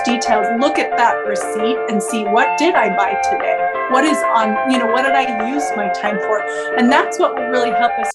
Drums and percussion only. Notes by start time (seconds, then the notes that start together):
0.09 bombo rim
0.26 bombo low
0.42 bombo low
0.75 bombo rim
0.91 bombo low
1.08 bombo low
1.41 bombo rim
1.58 bombo low
1.75 bombo low
2.25 bombo low
2.41 bombo low
2.75 bombo rim
2.91 bombo low
3.07 bombo low
3.40 bombo rim
3.57 bombo low
3.73 bombo low
4.07 bombo rim
4.24 bombo low
4.41 bombo low
4.74 bombo rim
4.90 bombo low
5.07 bombo low
5.40 bombo rim
5.56 bombo low
5.73 bombo low
6.06 bombo rim
6.22 bombo low
6.40 bombo low
6.73 bombo low
6.89 bombo low
7.05 bombo low
7.37 bombo rim
7.54 bombo low
7.70 bombo low
8.03 bombo rim